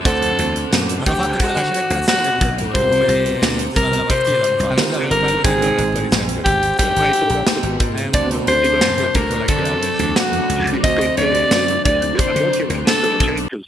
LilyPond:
<<
  \new Staff \with { instrumentName = "Alto saxophone" } { \time 4/4 \key d \phrygian \tempo 4 = 89 a'4 r8 g'8 fis'4 fis'8. r16 | c''4 r8 bes'8 c''4 r8 bes'8 | aes'4 r8 g'8 g'4. r8 | d''8 c''4 bes'8 a'4 fis'8. r16 |
ees''8 d''4 d''8 c''8 r8 a'8. r16 | }
  \new Staff \with { instrumentName = "FM electric piano" } { \time 4/4 \key d \phrygian <c' d' a' c'' fis''>1 | <c' f' g' bes' c''>2. <c' f' g' bes' c''>4 | <aes c' ees' c'' g''>1 | <c' d' fis' c'' a''>1 |
<c' d' fis' a' c''>1 | }
  \new Staff \with { instrumentName = "String machine" } { \time 4/4 \key d \phrygian r1 | r1 | r1 | <fis c' d'>1~ |
<fis c' d'>1 | }
  \new Staff \with { instrumentName = "Overdriven electric guitar" } { \time 4/4 \key d \phrygian <d a d'>4. <a d'>8 <d a d'>4 <d a d'>4 | <c g c'>2 <c g c'>4 <c g c'>4 | <aes, ees aes>2 <aes, ees aes>4 <aes, ees aes>4 | <d a d'>4. <a d'>8 <d a d'>4 <a d'>4 |
<d a d'>2 <d a d'>4 <d a d'>4 | }
  \new Staff \with { instrumentName = "Slap bass" } { \clef bass \time 4/4 \key d \phrygian d,8 d,8 fis,8 d,8 r16 d16 r16 d,16 r8 b,,8 | c,8 c,8 d,8 c,8 c8 r16 c,16 r8 g,,8 | aes,,8 aes,,8 bes,,8 aes,,8 g,16 aes,,16 r16 bes,,16 r16 aes,,16 aes,8 | d,8 d,8 fis,8 d,8 d8 r16 d,16 r8 cis,8 |
d,8 d,8 fis,8 d,8 r16 d16 r16 d,16 r8 b,,8 | }
  \new DrumStaff \with { instrumentName = "Drums" } \drummode { \time 4/4 <hh bd>16 hh16 hh16 hh16 <sn tamb>16 hh16 <hh bd>16 hh16 <hh bd>16 hh16 hh16 hh16 <sn tamb>16 hh16 <hh bd>16 hh16 | <hh bd>16 hh16 hh16 hh16 <sn tamb>16 hh16 <hh bd>16 hh16 <hh bd>16 hh16 hh16 hh16 <sn tamb>16 hh16 hh16 hh16 | <hh bd>16 hh16 hh16 hh16 <sn tamb>16 hh16 <hh bd>16 hh16 <hh bd>16 hh16 hh16 hh16 <sn tamb>16 hh16 <hh bd>16 hh16 | <hh bd>16 hh16 hh16 hh16 <sn tamb>16 hh16 <hh bd>16 hh16 <hh bd>16 hh16 hh16 hh16 <sn tamb>16 hh16 hh16 hh16 |
<hh bd>16 hh16 hh16 hh16 <sn tamb>16 hh16 <hh bd>16 hh16 <hh bd>16 hh16 hh16 hh16 <sn tamb>16 hh16 <hh bd>16 hh16 | }
>>